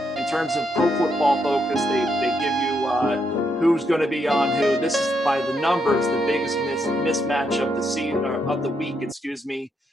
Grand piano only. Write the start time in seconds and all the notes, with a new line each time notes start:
Already playing: C3 G#3 C4 D#4 F4
0.76 G#3 C4
0.80 D#4 F4
1.73 G#3 C4 D#4 F4
3.01 G#3 C4 D#4 G#4
3.31 G#3 A#3
3.36 C#4 F4
4.27 G#3 A#3
4.32 C#4 F4
5.86 G#3 A#3
5.91 C#4 F4
6.84 G#3 A#3 C#4 F4
7.48 G#3 A#3 C#4 F4
8.12 G#3 A#3 C#4 F#4
8.42 C#3 G#3 C4
8.47 D#4 F4